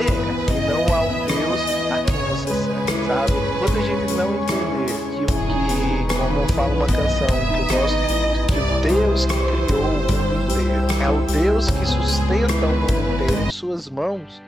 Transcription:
Already playing: grand piano E3 B3, violin section B4, ambient pad B4 G#5 D#6
0.07 grand piano E3, kick, closed hi-hat
0.29 grand piano B3
0.48 grand piano E3, violin section D#5, kick, closed hi-hat
0.68 grand piano B3
0.88 grand piano E3, violin section E5, kick, closed hi-hat
1.09 grand piano B3
1.28 grand piano E3, violin section D#5, cross-stick, closed hi-hat
1.49 grand piano B3
1.67 grand piano E3, closed hi-hat
1.89 grand piano B3
2.07 grand piano C#3, ambient pad C#4 G#4 C#6, violin section C#5, kick, closed hi-hat
2.30 grand piano C#4
2.47 grand piano G#3, violin section B4, closed hi-hat
2.70 grand piano C#4
2.87 grand piano E4, cross-stick, closed hi-hat
3.11 grand piano C#4
3.27 grand piano G#4, kick, closed hi-hat
3.50 grand piano C#4
3.67 grand piano G#3, kick, closed hi-hat
3.91 grand piano C#4
4.08 grand piano G#3, closed hi-hat
4.30 grand piano C#4
4.47 grand piano E4, cross-stick, closed hi-hat
4.70 grand piano C#4
4.88 grand piano G#4, closed hi-hat
5.10 grand piano C#4
5.28 sub bass E1, grand piano E3, violin section G#4, ambient pad B4 D#6, kick, closed hi-hat
5.48 grand piano D#4
5.69 grand piano B3, closed hi-hat
5.90 grand piano D#4
6.09 grand piano B3, violin section B4, cross-stick, closed hi-hat
6.29 grand piano D#3
6.48 sub bass B1, grand piano E3, kick, closed hi-hat
6.88 grand piano B3, violin section D#5, kick, closed hi-hat
7.28 sub bass E1, grand piano B3, kick, closed hi-hat
7.33 violin section E5
7.50 grand piano D#4
7.68 sub bass G#1, grand piano B3, cross-stick, closed hi-hat
7.74 violin section D#5
7.89 grand piano D#4
8.08 sub bass A1, grand piano E3, closed hi-hat
8.30 grand piano D#4
8.48 sub bass C2, grand piano C3, ambient pad C5 G5 E6, violin section D5, kick, closed hi-hat
8.70 grand piano E4
8.89 grand piano G3, closed hi-hat
8.93 violin section C5
9.11 grand piano E4
9.29 grand piano G4, cross-stick, closed hi-hat
9.50 grand piano E4
9.68 sub bass G1, grand piano G4, kick, closed hi-hat
9.89 grand piano E4
10.08 grand piano G3, kick, closed hi-hat
10.29 grand piano E4
10.48 sub bass C2, grand piano G3, closed hi-hat
10.68 grand piano E4
10.88 grand piano G4, cross-stick, closed hi-hat
11.07 grand piano E4
11.27 sub bass C2, grand piano G4, closed hi-hat
11.48 grand piano E4
11.67 sub bass C#2, grand piano C#3, ambient pad C#5 G#5 B5, kick, closed hi-hat
11.73 violin section G#4
11.88 grand piano B3
12.08 grand piano G#3, closed hi-hat
12.29 grand piano B3
12.48 grand piano E4, violin section B4, cross-stick, closed hi-hat
12.69 grand piano B3
12.88 sub bass G#1, grand piano E4, kick, closed hi-hat
13.09 grand piano B3
13.27 grand piano G#3, kick, closed hi-hat
13.32 violin section D#5

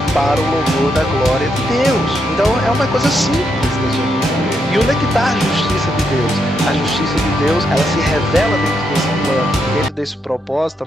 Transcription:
Already playing: lead electric guitar G4
0.07 picked electric bass C2, overdriven electric guitar C3 G3 C4 E4 G4, kick, ride
0.36 overdriven electric guitar C3 G3 C4 E4 G4, ride
0.52 picked electric bass C3
0.66 overdriven electric guitar C3 G3 C4 E4 G4, lead electric guitar G4, snare, ride
0.95 picked electric bass C2, overdriven electric guitar C3 G3 C4 E4 G4, kick, ride
1.25 picked electric bass C2, overdriven electric guitar C3 G3 C4 E4 G4, kick, ride
1.55 overdriven electric guitar C3 G3 C4 E4 G4, ride
1.84 overdriven electric guitar C3 G3 C4 E4 G4, snare, ride
2.14 overdriven electric guitar C3 G3 C4 E4 G4, ride
2.44 picked electric bass C2, overdriven electric guitar C3 G3 C4 E4 G4, kick, ride
2.73 picked electric bass A1, overdriven electric guitar C3 G3 C4 E4 G4, ride
2.88 picked electric bass C2
3.02 overdriven electric guitar C3 G3 C4 E4 G4, snare, ride
3.32 overdriven electric guitar C3 G3 C4 E4 G4, lead electric guitar B4, kick, ride
3.61 overdriven electric guitar C3 G3 C4 E4 G4, picked electric bass C3, lead electric guitar G4, kick, ride
3.91 overdriven electric guitar C3 G3 C4 E4 G4, lead electric guitar G4, ride
4.22 overdriven electric guitar C3 G3 C4 E4 G4, lead electric guitar E4, snare, ride
4.37 picked electric bass B1
4.51 picked electric bass A1, overdriven electric guitar C3 G3 C4 E4 G4, lead electric guitar G4, ride
4.67 picked electric bass G1
4.80 picked electric bass G1, overdriven electric guitar G2 D3 G3 B3 D4 G4, kick, ride
5.11 overdriven electric guitar G2 D3 G3 B3 D4 G4, ride
5.25 picked electric bass G2
5.41 overdriven electric guitar G2 D3 G3 B3 D4 G4, lead electric guitar D4, snare, ride
5.69 picked electric bass G1, overdriven electric guitar G2 D3 G3 B3 D4 G4, kick, ride
5.99 picked electric bass G1, overdriven electric guitar G2 D3 G3 B3 D4 G4, kick, ride
6.27 overdriven electric guitar G2 D3 G3 B3 D4 G4, ride
6.58 overdriven electric guitar G2 D3 G3 B3 D4 G4, snare, ride
6.87 overdriven electric guitar G2 D3 G3 B3 D4 G4, lead electric guitar A#4, ride
7.17 picked electric bass G1, overdriven electric guitar G2 D3 G3 B3 D4 G4, lead electric guitar F5, kick, ride
7.33 lead electric guitar G5
7.46 picked electric bass E1, overdriven electric guitar G2 D3 G3 B3 D4 G4, ride
7.61 picked electric bass G1, lead electric guitar F5
7.76 overdriven electric guitar G2 D3 G3 B3 D4 G4, lead electric guitar A#5, snare, ride
8.06 overdriven electric guitar G2 D3 G3 B3 D4 G4, lead electric guitar G5, kick, ride
8.35 overdriven electric guitar G2 D3 G3 B3 D4 G4, picked electric bass G2, lead electric guitar B5, kick, ride
8.64 overdriven electric guitar G2 D3 G3 B3 D4 G4, ride
8.95 overdriven electric guitar G2 D3 G3 B3 D4 G4, snare, ride
9.23 picked electric bass G2, overdriven electric guitar G2 D3 G3 B3 D4 G4, ride
9.54 picked electric bass C2, overdriven electric guitar C3 G3 C4 E4 G4, kick, ride
9.83 overdriven electric guitar C3 G3 C4 E4, lead electric guitar A#5, ride

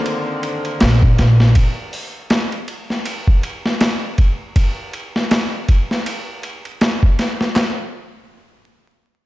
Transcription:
Already playing: string section D3 D#3 A#3 C4
0.06 ride
0.43 ride
0.65 ride
0.80 upright bass A#1, snare, ride
1.03 kick
1.19 upright bass A#1, snare, ride
1.40 snare
1.55 kick, ride
1.93 open hi-hat
2.30 snare, ride
2.52 ride
2.68 ride
2.90 snare
3.06 ride
3.28 kick
3.43 ride
3.66 snare
3.81 snare, ride
4.18 kick, ride
4.56 kick, ride
4.93 ride
5.16 snare
5.31 snare, ride
5.68 kick, ride
5.91 snare
6.06 ride
6.43 ride
6.65 ride
6.81 snare, ride
7.03 kick
7.19 snare, ride
7.41 snare
7.56 snare, clap

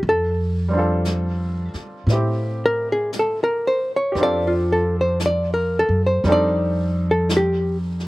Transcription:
0.01 upright bass F2, brush sweep
0.09 hollow-body jazz guitar A4
0.68 grand piano G3 C4
0.73 grand piano D4 F4
0.79 grand piano A4
1.05 brush sweep, snare, hi-hat pedal
1.74 muted upright bass stroke, snare
2.07 upright bass A2, grand piano C4, brush sweep, snare
2.11 grand piano E4 G4
2.66 hollow-body jazz guitar A#4
2.92 hollow-body jazz guitar G#4
3.13 brush sweep, snare, hi-hat pedal
3.19 hollow-body jazz guitar A4
3.44 hollow-body jazz guitar A#4
3.67 hollow-body jazz guitar C5
3.96 hollow-body jazz guitar C#5
4.12 upright bass F2, grand piano C4 G4, brush sweep, snare
4.18 grand piano D4 F4
4.23 grand piano A4, hollow-body jazz guitar D5
4.47 hollow-body jazz guitar F4
4.72 hollow-body jazz guitar A4
5.01 hollow-body jazz guitar C5
5.20 brush sweep, snare, hi-hat pedal
5.26 hollow-body jazz guitar D5
5.54 hollow-body jazz guitar A#4
5.79 hollow-body jazz guitar A4
5.89 upright bass F#2
6.06 hollow-body jazz guitar C5
6.24 upright bass F2, grand piano G3 C4 D4, brush sweep, snare
6.28 grand piano D#4 A4, hollow-body jazz guitar D5
7.11 hollow-body jazz guitar A4
7.29 brush sweep, snare, hi-hat pedal
7.37 hollow-body jazz guitar G4
8.00 snare

